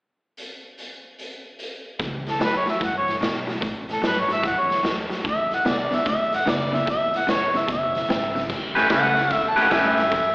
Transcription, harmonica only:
2.30 2.41 A4 medium
2.44 2.55 B4 medium
2.57 2.68 C#5 medium
2.69 2.81 E5 medium
2.84 2.96 F#5 medium
2.97 3.17 C#5 medium
3.92 4.04 A4 medium
4.06 4.21 B4 medium
4.19 4.31 C#5 medium
4.33 4.48 E5 medium
4.46 4.61 F#5 medium
4.60 4.80 C#5 medium
5.28 5.52 E5 medium
5.54 5.70 F#5 medium
5.69 5.96 D5 medium
5.95 6.07 E5 medium
6.09 6.36 E5 medium
6.35 6.51 F#5 medium
6.49 6.77 D5 medium
6.75 6.88 E5 medium
6.90 7.19 E5 medium
7.17 7.32 F#5 medium
7.30 7.59 C#5 medium
7.58 7.70 E5 medium
7.72 8.49 E5 medium
8.93 9.44 F#5 loud
9.49 9.59 A5 medium
9.62 9.73 F#5 medium
9.74 9.86 E5 medium
9.87 10.35 E5 medium

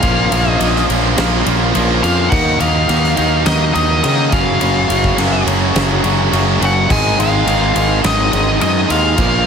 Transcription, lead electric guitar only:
0.00 0.51 F5 medium
0.51 0.85 D#5 medium
2.03 2.30 F5 loud
2.30 2.60 F#5 loud
2.60 3.42 F5 loud
3.46 3.73 D#5 loud
3.74 4.03 D#5 medium
4.04 4.30 D#5 medium
4.33 5.43 F5 medium
6.65 6.89 F#5 medium
6.92 7.17 G#5 loud
7.21 8.01 F5 loud
8.06 8.31 D#5 loud
8.32 8.58 D#5 medium
8.62 8.90 D#5 medium
8.91 9.47 F5 medium

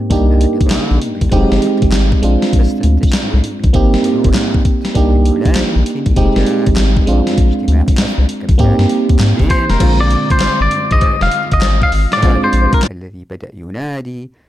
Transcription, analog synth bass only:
0.10 0.46 C2 loud
0.71 0.79 A#1 medium
0.91 0.98 A#1 medium
1.21 1.29 C2 medium
1.32 1.46 F1 loud
1.51 1.59 G1 medium
1.82 1.90 G#1 medium
1.92 2.14 G#1 medium
2.23 2.37 A#1 loud
2.53 2.67 A#1 loud
2.84 2.98 D2 medium
3.34 3.41 C2 medium
3.64 3.71 A#1 medium
3.74 3.96 G#1 loud
4.25 4.32 G1 loud
4.95 5.31 C2 loud
5.56 5.64 A#1 soft
5.76 5.83 A#1 medium
6.06 6.14 C2 medium
6.17 6.31 F1 loud
6.36 6.44 G1 medium
6.67 6.74 G#1 medium
6.77 6.99 G#1 loud
7.07 7.22 A#1 loud
7.38 7.52 A#1 loud
7.68 7.82 D2 medium
8.18 8.26 C2 medium
8.49 8.56 A#1 medium
8.59 8.73 G#2 loud
8.79 8.86 G2 medium
9.10 9.17 D#2 medium
9.20 9.34 G#2 loud
9.40 9.47 G#1 medium
9.70 9.77 F1 loud
9.80 10.16 A#1 loud
10.41 10.49 G#1 medium
10.60 10.68 G#1 medium
10.91 10.98 A#1 medium
11.21 11.29 F1 medium
11.52 11.59 G1 medium
11.62 11.84 G#1 loud
11.92 12.06 G#1 medium
12.23 12.37 A#1 loud
12.53 12.67 A#1 loud

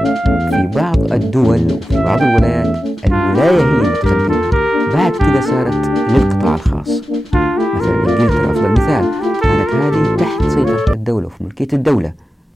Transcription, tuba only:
0.25 0.62 E2 medium
0.93 1.20 A1 loud
1.43 1.69 E2 loud
1.89 2.16 A1 medium
2.38 2.75 E2 medium
3.05 3.20 G2 medium
3.55 3.81 D2 medium
4.03 4.29 G2 medium
4.51 4.64 D2 medium
5.20 5.33 G2 medium
5.67 5.93 D2 medium
6.16 6.42 G2 loud
6.65 6.78 D2 medium
7.33 7.46 D2 medium
7.81 8.07 A1 loud
8.28 8.54 D2 medium
8.75 8.88 A1 medium
9.44 9.57 D2 medium
9.92 10.18 A1 loud
10.40 10.66 D2 medium
10.87 10.93 A1 medium

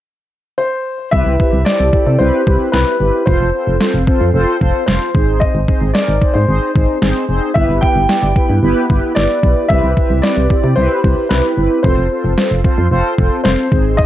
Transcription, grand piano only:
0.58 1.08 C5 medium
1.11 1.62 E5 loud
1.65 2.21 D5 medium
2.19 2.74 C5 medium
2.72 3.28 B4 medium
3.26 4.30 C5 medium
4.86 5.42 C5 medium
5.40 5.90 D#5 medium
5.94 6.36 D5 medium
6.34 7.59 C5 medium
7.54 7.83 E5 loud
7.81 8.58 G5 loud
9.15 9.71 D5 medium
9.68 10.24 E5 loud
10.22 10.78 D5 medium
10.76 11.26 C5 medium
11.29 11.85 B4 medium
11.83 12.87 C5 medium
13.44 13.94 C5 medium
13.97 14.05 D#5 loud

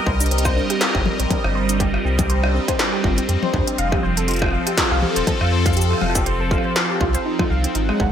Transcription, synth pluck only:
0.07 0.16 C5 loud
0.20 0.28 D4 medium
0.31 0.41 C4 medium
0.45 0.53 C5 loud
0.56 0.66 D4 medium
0.70 0.78 G4 loud
0.81 0.87 F4 medium
0.95 1.02 C4 loud
1.06 1.15 G4 medium
1.20 1.27 C5 loud
1.31 1.40 D4 medium
1.44 1.52 C4 medium
1.55 1.65 C5 loud
1.69 1.77 D4 medium
1.80 1.90 G4 loud
1.94 1.99 F4 medium
2.05 2.15 C4 loud
2.19 2.26 G4 medium
2.30 2.39 C5 loud
2.43 2.51 D4 medium
2.54 2.64 C4 medium
2.68 2.76 C5 loud
2.79 2.89 D4 medium
2.93 3.01 G4 loud
3.04 3.10 F4 medium
3.18 3.26 C4 loud
3.29 3.38 G4 medium
3.43 3.50 C5 loud
3.54 3.63 D4 medium
3.67 3.75 C4 medium
3.78 3.88 F5 loud
3.92 4.00 G4 medium
4.03 4.13 C5 loud
4.17 4.22 A4 medium
4.28 4.38 F4 loud
4.42 4.49 C5 medium
4.53 4.62 F5 loud
4.67 4.74 G4 medium
4.78 4.87 F4 medium
4.91 4.99 F5 loud
5.02 5.12 G4 medium
5.16 5.24 C5 loud
5.27 5.33 A4 medium
5.41 5.49 F4 loud
5.52 5.62 C5 medium
5.66 5.73 F5 medium
5.77 5.86 G4 medium
5.91 5.98 F4 medium
6.02 6.11 F5 loud
6.15 6.23 G4 medium
6.26 6.36 C5 loud
6.40 6.45 A4 medium
6.51 6.61 F4 loud
6.65 6.73 C5 medium
6.76 6.86 F5 loud
6.90 6.97 G4 medium
7.01 7.14 F4 loud
7.15 7.19 C5 loud
7.25 7.35 D#4 medium
7.39 7.47 F4 medium
7.50 7.60 F5 medium
7.64 7.75 C4 loud
7.75 7.85 D#4 medium
7.89 7.97 G#3 loud
8.00 8.10 A#3 medium

